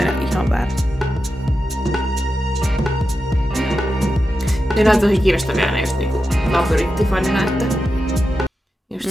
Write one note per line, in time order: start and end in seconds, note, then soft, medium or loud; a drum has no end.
0.00 5.15 C2 medium
0.00 2.59 G3 medium
0.00 2.61 C4 medium
0.00 2.62 D#4 medium
0.00 2.63 A#4 loud
0.00 8.47 A#4 medium
0.00 6.99 A#5 medium
0.00 low bongo soft
0.00 shaker soft
0.08 cross-stick loud
0.32 low bongo soft
0.32 cabasa medium
0.32 shaker medium
0.47 kick loud
0.70 shaker soft
0.78 kick loud
0.78 cabasa medium
0.78 shaker medium
1.01 cross-stick loud
1.17 kick medium
1.25 cabasa medium
1.25 shaker medium
1.48 kick loud
1.71 cabasa medium
1.71 shaker medium
1.86 low bongo soft
1.86 shaker soft
1.94 cross-stick loud
2.17 cabasa medium
2.17 shaker medium
2.55 shaker soft
2.62 2.74 G3 medium
2.62 2.75 C4 medium
2.62 2.75 D#4 medium
2.62 2.76 A#4 loud
2.62 kick loud
2.62 cabasa medium
2.62 shaker medium
2.79 low bongo soft
2.86 cross-stick loud
3.01 kick loud
3.09 cabasa medium
3.09 shaker medium
3.32 kick loud
3.51 5.14 G3 medium
3.51 5.15 C4 medium
3.55 5.16 D#4 medium
3.55 5.17 A#4 medium
3.55 cabasa medium
3.55 shaker medium
3.71 low bongo soft
3.71 shaker soft
3.78 cross-stick loud
4.02 low bongo soft
4.02 cabasa medium
4.02 shaker medium
4.16 kick loud
4.40 shaker soft
4.47 kick loud
4.47 cabasa medium
4.47 shaker medium
4.70 cross-stick loud
4.85 kick medium
4.85 shaker soft
4.94 cabasa medium
4.94 shaker medium
5.16 8.47 C2 medium
5.16 8.47 C4 medium
5.16 kick loud
5.39 cabasa medium
5.39 shaker medium
5.55 low bongo soft
5.55 shaker soft
5.63 cross-stick loud
5.73 8.47 C5 medium
5.86 cabasa medium
5.86 shaker medium
5.98 8.47 D#5 medium
6.24 shaker soft
6.30 6.41 F3 loud
6.30 6.43 C4 medium
6.30 6.44 D#4 medium
6.30 6.44 G#4 loud
6.30 kick loud
6.30 cabasa medium
6.30 shaker medium
6.43 7.19 F3 medium
6.43 7.21 C4 medium
6.43 low bongo soft
6.48 7.23 D#4 medium
6.48 7.25 G#4 medium
6.55 cross-stick loud
6.70 kick loud
6.78 cabasa medium
6.78 shaker medium
7.01 kick loud
7.20 8.47 F3 medium
7.20 8.47 C4 medium
7.20 8.47 G#5 medium
7.24 8.47 D#4 medium
7.24 cabasa medium
7.24 shaker medium
7.28 8.47 G#4 loud
7.39 low bongo soft
7.39 shaker soft
7.47 cross-stick loud
7.71 low bongo soft
7.71 cabasa medium
7.71 shaker medium
7.86 kick loud
8.09 shaker soft
8.17 kick loud
8.17 cabasa medium
8.17 shaker medium
8.40 cross-stick loud